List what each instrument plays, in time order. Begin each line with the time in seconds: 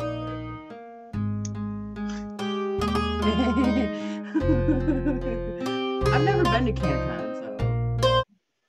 Already playing: upright bass A#1, nylon-string guitar A#3
0.00 bouzouki D#4
0.27 nylon-string guitar D#3
0.70 nylon-string guitar A#3
1.13 upright bass G#1, nylon-string guitar G#3
1.55 nylon-string guitar G#3
1.96 nylon-string guitar G#3
2.39 nylon-string guitar G#3, bouzouki G4
2.78 upright bass D#2, nylon-string guitar G#3, bouzouki G#4
2.88 bouzouki G4
2.95 bouzouki G#4
3.19 nylon-string guitar G#3, bouzouki F4
3.60 nylon-string guitar G#3
3.64 bouzouki D#4
4.00 nylon-string guitar G#3
4.40 upright bass F1, nylon-string guitar F3
4.80 nylon-string guitar C4
5.21 nylon-string guitar F3
5.60 nylon-string guitar C4
5.66 bouzouki G4
6.01 upright bass C2, nylon-string guitar F3
6.06 bouzouki G#4
6.40 nylon-string guitar C4
6.45 bouzouki F4
6.80 nylon-string guitar F3, bouzouki D#4
7.19 nylon-string guitar C4
7.59 upright bass A#1, nylon-string guitar A#3
7.98 nylon-string guitar A#3
8.03 bouzouki C5